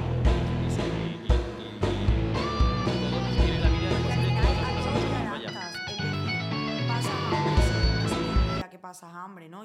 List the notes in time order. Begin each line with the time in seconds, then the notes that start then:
0.00 E1 E2 B2
0.24 E1 E2 B2 E3, kick, snare, open hi-hat
0.76 A1 A2 E3 A3, snare, open hi-hat
1.29 kick, snare, open hi-hat
1.81 G1 G2 D3 G3, snare, open hi-hat
2.07 A1 A2 E3 A3, kick
2.33 D2 D3 A3 D4 D5, snare, open hi-hat
2.60 B1 B2 F#3 B3, kick
2.85 B4, snare, open hi-hat
3.13 G4
3.27 B4
3.37 E1 E2 B2 E3, kick, snare, open hi-hat
3.63 E2 E3 B3 E4 G#4, kick
3.89 E1 E2 B2, snare, open hi-hat
4.15 E1 E2 B2
4.41 E1 E2 B2 E3, kick, snare, open hi-hat
4.94 A1 A2 E3 A3, snare, open hi-hat
5.48 B5
5.61 G#5
5.75 F#5
5.87 G#5
5.99 G2 D3 G3 F#5
6.13 E5
6.25 A2 E3 A3 F#5
6.40 E5
6.51 D3 A3 D4 C#5
6.67 E5
6.77 E2 B2 E3 C#5
6.94 B4
7.03 G2 D3 G3 C#5 D5, snare
7.31 A4, snare
7.46 snare
7.55 A1 A2 E3 A3 F#5, kick, snare, crash
7.82 A1 E3 A3, kick
8.06 A1 A2 E5
8.10 E3 A3, snare, open hi-hat
8.36 A1, kick
8.58 E5